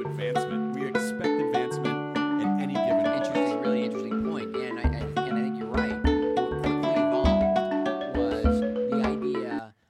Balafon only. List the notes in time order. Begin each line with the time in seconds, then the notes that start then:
Already playing: G4
0.05 D3
0.21 B4
0.35 A4
0.51 A3
0.80 G4
0.94 A3
1.24 D4
1.41 E4
1.71 D3
2.15 D4
2.31 D4
2.44 G3 F#5
2.61 G5
2.74 F#5
2.91 D4 E5
3.04 D5
3.21 C#5
3.35 D4 B4
3.51 A4
3.65 A3 B4
3.82 A4
3.95 G4
4.11 A3 A4
4.25 G4
4.40 A4
4.54 G4 A4
4.71 E4
4.84 D3
5.01 A4
5.31 A3
5.61 A4
5.75 A3
6.05 D4
6.22 B4
6.52 D3
6.65 D4
6.95 D4
7.12 F#4
7.25 G3 G5
7.42 F#5
7.56 G5
7.71 D4 A5
7.86 C#5
8.01 D5
8.15 D4 B4
8.32 A4
8.45 A3 B4
8.62 C#5
8.76 B4
8.92 A3 A4
9.05 G4
9.22 F#4
9.35 E4 A4
9.51 D4